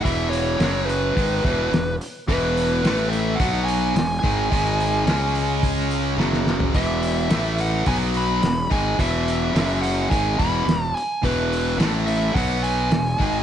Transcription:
0.03 0.57 E1 medium
0.03 0.59 E2 medium
0.03 0.60 B2 medium
0.03 0.60 E3 medium
0.03 0.30 E5 medium
0.03 kick medium
0.03 open hi-hat medium
0.30 0.89 C#5 medium
0.30 open hi-hat soft
0.59 1.12 F#1 medium
0.59 1.14 F#2 medium
0.59 1.15 C#3 medium
0.59 1.16 F#3 loud
0.59 snare loud
0.59 open hi-hat medium
0.85 1.94 B4 medium
0.89 open hi-hat soft
1.15 1.43 G#1 medium
1.15 1.42 G#2 medium
1.15 1.43 D#3 medium
1.15 1.44 G#3 medium
1.15 kick medium
1.15 open hi-hat soft
1.43 1.70 E1 medium
1.43 1.71 E2 medium
1.43 1.71 B2 medium
1.43 1.71 E3 medium
1.43 kick medium
1.43 open hi-hat soft
1.72 1.98 E1 medium
1.72 1.94 E2 medium
1.72 1.94 B2 medium
1.72 snare medium
1.72 open hi-hat soft
2.01 open hi-hat soft
2.28 2.80 E1 medium
2.28 2.83 E2 medium
2.28 2.83 B2 medium
2.28 2.83 E3 medium
2.28 3.15 B4 medium
2.28 kick medium
2.28 open hi-hat soft
2.57 open hi-hat soft
2.83 3.36 A1 medium
2.83 3.39 A2 medium
2.83 3.39 E3 medium
2.83 3.39 A3 medium
2.83 snare medium
2.83 open hi-hat medium
3.09 3.39 E5 medium
3.09 open hi-hat soft
3.36 3.94 B2 medium
3.36 3.64 F#5 medium
3.40 3.92 B1 medium
3.40 3.95 F#3 medium
3.40 3.95 B3 medium
3.40 kick medium
3.40 open hi-hat medium
3.65 4.18 G#5 medium
3.65 open hi-hat soft
3.95 4.22 E1 medium
3.95 4.17 E2 medium
3.95 4.17 B2 medium
3.95 snare medium
3.95 open hi-hat medium
4.19 4.49 G#2 medium
4.19 6.41 G#5 medium
4.23 4.50 G#1 medium
4.23 4.50 D#3 medium
4.23 4.50 G#3 medium
4.23 kick medium
4.23 open hi-hat soft
4.51 5.04 G#1 medium
4.51 5.06 G#2 medium
4.51 5.06 D#3 medium
4.51 5.05 G#3 medium
4.51 kick medium
4.51 open hi-hat medium
4.80 open hi-hat soft
5.06 6.15 C#2 medium
5.06 6.18 C#3 medium
5.06 6.18 G#3 medium
5.06 6.19 C#4 medium
5.06 snare loud
5.06 open hi-hat medium
5.35 open hi-hat soft
5.63 kick medium
5.63 open hi-hat medium
5.91 open hi-hat soft
6.18 6.71 F#1 medium
6.18 6.73 F#2 medium
6.18 6.74 C#3 medium
6.18 6.74 F#3 medium
6.18 snare soft
6.33 snare soft
6.47 snare medium
6.60 floor tom medium
6.74 7.27 E1 medium
6.74 7.30 E2 medium
6.74 7.29 B2 medium
6.74 7.29 E3 loud
6.74 7.62 E5 medium
6.74 kick medium
6.74 open hi-hat medium
7.03 open hi-hat soft
7.30 7.83 A1 medium
7.30 7.86 A2 medium
7.30 7.86 E3 medium
7.30 7.86 A3 medium
7.30 snare loud
7.30 open hi-hat medium
7.58 7.87 F#5 medium
7.58 open hi-hat soft
7.86 8.39 B1 medium
7.86 8.42 B2 medium
7.86 8.42 F#3 medium
7.86 8.43 B3 medium
7.86 7.95 G#5 medium
7.86 kick medium
7.86 open hi-hat medium
8.14 8.68 B5 medium
8.14 open hi-hat soft
8.43 8.69 E1 medium
8.43 8.65 E2 medium
8.43 8.65 B2 medium
8.43 snare medium
8.43 open hi-hat medium
8.70 8.97 G#1 medium
8.70 8.98 G#2 medium
8.70 8.98 D#3 medium
8.70 8.98 G#3 medium
8.70 9.00 G#5 medium
8.70 kick medium
8.70 open hi-hat soft
8.99 9.51 E1 medium
8.99 9.54 E2 medium
8.99 9.54 B2 medium
8.99 9.55 E3 loud
8.99 9.86 E5 medium
8.99 kick medium
8.99 open hi-hat medium
9.28 open hi-hat soft
9.54 10.08 F#1 medium
9.54 10.10 F#2 medium
9.54 10.10 C#3 medium
9.54 10.11 F#3 medium
9.54 snare medium
9.54 open hi-hat medium
9.81 10.09 F#5 medium
9.81 open hi-hat soft
10.10 10.37 G#1 medium
10.10 10.38 G#2 medium
10.10 10.38 D#3 medium
10.10 10.39 G#3 medium
10.10 10.39 G#5 medium
10.10 kick medium
10.10 open hi-hat medium
10.39 10.65 E1 medium
10.39 10.65 E2 medium
10.39 10.65 B2 medium
10.39 10.67 E3 medium
10.39 10.84 B5 medium
10.39 kick medium
10.39 open hi-hat soft
10.66 10.93 E1 medium
10.66 10.89 E2 medium
10.66 10.89 B2 medium
10.66 snare medium
10.66 open hi-hat medium
10.84 10.97 A5 medium
10.94 11.24 G#5 medium
10.94 open hi-hat soft
11.24 11.76 E1 medium
11.24 11.79 E2 medium
11.24 11.78 B2 medium
11.24 11.78 E3 medium
11.24 11.76 B4 medium
11.24 kick medium
11.24 open hi-hat medium
11.53 open hi-hat soft
11.78 12.31 A1 medium
11.78 12.34 A2 medium
11.78 12.34 E3 medium
11.78 12.35 A3 medium
11.78 snare loud
11.78 open hi-hat medium
12.07 12.36 E5 medium
12.07 open hi-hat soft
12.34 12.87 B1 medium
12.34 12.91 B2 medium
12.34 12.91 F#3 medium
12.34 12.92 B3 medium
12.34 12.63 F#5 medium
12.34 kick loud
12.34 open hi-hat medium
12.64 13.43 G#5 medium
12.64 open hi-hat soft
12.91 13.17 E1 medium
12.91 13.14 E2 medium
12.91 13.14 B2 medium
12.91 snare medium
12.91 open hi-hat medium
13.18 13.43 G#1 medium
13.18 13.43 G#2 medium
13.18 13.43 D#3 medium
13.18 13.43 G#3 medium
13.18 kick medium
13.18 open hi-hat soft

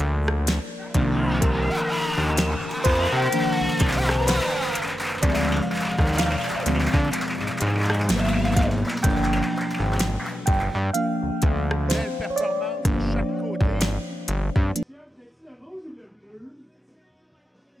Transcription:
0.00 0.59 D2 medium
0.00 0.90 D5 loud
0.28 cross-stick loud
0.47 snare loud
0.47 closed hi-hat medium
0.94 1.70 C2 loud
0.94 3.31 D#3 medium
0.94 3.32 F3 medium
0.94 3.32 A#3 medium
0.94 3.32 D4 medium
0.94 kick medium
0.94 closed hi-hat medium
1.41 2.89 A#4 medium
1.41 kick loud
1.41 closed hi-hat medium
2.18 2.55 D#2 medium
2.37 snare loud
2.37 closed hi-hat medium
2.84 3.07 F2 medium
2.84 3.76 C5 loud
2.84 kick loud
2.84 closed hi-hat medium
3.12 3.28 C3 loud
3.32 3.76 D#3 soft
3.32 3.76 F3 soft
3.32 3.76 A#3 soft
3.32 3.77 D4 medium
3.32 closed hi-hat medium
3.60 3.68 C2 medium
3.80 4.40 C2 medium
3.80 kick loud
3.80 closed hi-hat medium
4.09 cross-stick loud
4.21 4.27 B4 medium
4.27 5.25 C5 medium
4.27 snare loud
4.27 closed hi-hat medium
4.75 closed hi-hat medium
5.22 5.61 D2 loud
5.22 6.65 F3 medium
5.22 6.66 G#3 medium
5.22 6.66 C4 medium
5.22 6.21 D5 medium
5.22 kick loud
5.22 closed hi-hat medium
5.98 6.36 D#2 medium
5.98 kick medium
5.98 cross-stick medium
6.18 8.52 F5 loud
6.18 snare loud
6.18 closed hi-hat medium
6.66 6.88 D2 loud
6.66 7.10 F3 medium
6.66 7.10 G#3 soft
6.66 7.10 C4 medium
6.66 closed hi-hat medium
6.94 7.09 D3 loud
6.94 kick medium
7.13 closed hi-hat medium
7.41 7.49 G#2 medium
7.61 8.11 G#2 medium
7.61 closed hi-hat medium
7.90 cross-stick loud
8.08 8.84 G#1 loud
8.08 8.75 F#3 medium
8.08 8.75 A#3 medium
8.08 8.75 B3 medium
8.08 snare loud
8.08 closed hi-hat medium
8.56 kick medium
8.56 closed hi-hat medium
9.03 9.42 G1 loud
9.03 10.93 F3 medium
9.03 10.94 A#3 medium
9.03 10.94 D4 medium
9.03 10.45 G5 loud
9.03 kick loud
9.03 closed hi-hat medium
9.79 10.17 G#1 medium
9.99 snare loud
9.99 closed hi-hat medium
10.46 10.69 G1 loud
10.46 10.95 G5 loud
10.46 kick loud
10.46 closed hi-hat medium
10.75 10.90 G2 loud
10.93 11.38 F3 soft
10.93 11.38 A#3 soft
10.93 11.38 D4 medium
10.93 11.92 F5 medium
10.93 closed hi-hat medium
11.23 11.30 D2 soft
11.42 12.02 D2 medium
11.42 kick loud
11.42 closed hi-hat medium
11.71 cross-stick loud
11.89 12.32 C5 medium
11.89 snare loud
11.89 closed hi-hat medium
12.30 12.37 C#5 medium
12.36 13.28 D5 medium
12.36 closed hi-hat medium
12.84 13.23 G1 loud
12.84 14.24 F3 medium
12.84 14.24 A#3 medium
12.84 14.24 D4 medium
12.84 kick loud
12.84 closed hi-hat medium
13.61 13.98 G#1 medium
13.61 kick medium
13.81 snare loud
13.81 closed hi-hat medium
14.28 14.50 G1 loud
14.28 closed hi-hat medium
14.56 14.71 G2 loud
14.56 kick medium
14.75 14.83 F3 soft
14.75 14.83 A#3 soft
14.75 14.83 D4 medium
14.75 closed hi-hat medium

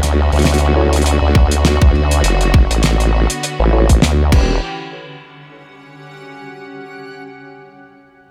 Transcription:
0.00 0.30 D2 loud
0.00 4.28 D3 medium
0.00 4.32 D3 medium
0.00 2.20 C#4 medium
0.00 4.28 F#4 medium
0.00 4.32 F#5 medium
0.00 snare soft
0.00 closed hi-hat medium
0.32 1.19 D2 loud
0.32 closed hi-hat soft
0.36 closed hi-hat soft
0.39 closed hi-hat soft
0.42 snare loud
0.42 closed hi-hat soft
0.45 closed hi-hat medium
0.49 closed hi-hat soft
0.54 closed hi-hat soft
0.58 4.32 C#5 medium
0.58 closed hi-hat medium
0.64 cross-stick soft
0.76 0.94 E4 medium
0.76 0.94 F#4 medium
0.76 0.94 A4 medium
0.76 0.94 C#5 loud
0.93 closed hi-hat medium
0.96 closed hi-hat soft
1.02 closed hi-hat soft
1.06 closed hi-hat medium
1.22 1.79 D2 loud
1.35 kick loud
1.51 closed hi-hat medium
1.65 snare loud
1.65 closed hi-hat medium
1.81 2.22 D2 loud
1.81 kick loud
1.94 cross-stick soft
2.11 closed hi-hat medium
2.24 2.68 F#1 loud
2.24 4.30 B3 medium
2.24 closed hi-hat medium
2.41 closed hi-hat medium
2.54 kick loud
2.71 3.27 A1 medium
2.71 closed hi-hat medium
2.83 snare loud
2.83 closed hi-hat medium
3.00 cross-stick soft
3.00 closed hi-hat soft
3.30 closed hi-hat medium
3.43 closed hi-hat medium
3.60 4.00 A1 loud
3.73 3.85 E4 medium
3.73 3.85 F#4 medium
3.73 3.85 A4 medium
3.73 3.85 C#5 medium
3.89 kick medium
3.89 closed hi-hat medium
4.02 4.31 D2 loud
4.02 snare loud
4.02 closed hi-hat medium
4.31 4.60 E1 loud
4.31 4.60 E3 medium
4.31 6.65 C#4 medium
4.31 4.55 C#4 medium
4.31 4.60 C#4 medium
4.31 4.55 F#4 medium
4.31 4.60 F#4 medium
4.31 4.55 G4 medium
4.31 4.60 G4 medium
4.31 4.55 B4 medium
4.31 kick loud
4.31 crash medium
4.42 6.65 G4 medium
4.80 6.95 F#5 medium

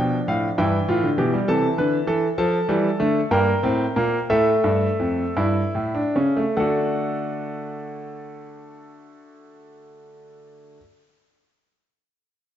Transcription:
0.00 0.17 B2 medium
0.00 0.56 F3 medium
0.00 0.56 D4 medium
0.00 0.17 G5 medium
0.28 0.47 A2 medium
0.28 0.47 F5 medium
0.58 0.77 G2 medium
0.58 1.02 E3 medium
0.58 0.77 E4 medium
0.58 1.46 G5 medium
0.88 1.07 A2 medium
0.88 1.07 F4 medium
1.03 1.18 D3 medium
1.18 1.37 B2 medium
1.18 1.33 E3 medium
1.18 1.37 G4 medium
1.33 1.48 G3 medium
1.48 1.67 C3 medium
1.48 2.06 E3 medium
1.48 1.67 A4 medium
1.48 2.36 A5 medium
1.78 1.97 D3 medium
1.78 1.97 B4 medium
2.07 2.26 E3 medium
2.07 2.26 A4 medium
2.38 2.57 F3 medium
2.38 3.28 A4 medium
2.38 3.28 A5 medium
2.69 2.88 E3 medium
2.69 2.88 G3 medium
3.00 3.19 D3 medium
3.00 3.19 A3 medium
3.31 3.51 G2 medium
3.31 3.51 A#3 medium
3.31 4.26 A#4 medium
3.31 4.26 G5 medium
3.63 3.84 A2 medium
3.63 3.83 C4 medium
3.96 4.17 A#2 medium
3.96 4.17 A#3 medium
4.30 4.51 A2 medium
4.30 5.33 A3 medium
4.30 6.53 A4 medium
4.30 6.53 E5 medium
4.64 4.86 G2 medium
4.99 5.22 F2 medium
5.37 5.60 G2 medium
5.37 5.93 E4 medium
5.75 6.00 A2 medium
5.95 6.14 D4 medium
6.16 6.41 C#3 medium
6.16 6.35 C#4 medium
6.37 6.55 A3 medium
6.57 10.77 D3 medium
6.57 10.77 A3 medium
6.57 10.80 D4 medium
6.57 10.80 F#4 medium
6.57 10.77 A4 medium
6.57 10.77 F#5 medium

